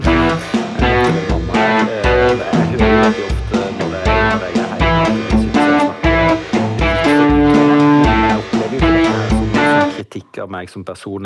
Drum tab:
RD |xxxxxxxx|xxxxxxxx|xxxxxxxx|xxxxxxxx|
SD |--o---o-|--o---o-|--o---o-|--o---o-|
BD |o--o-o--|o--o-o--|o--o-o--|o--o-o--|

RD |xxxxxxxx|
SD |--o---o-|
BD |o--o-o--|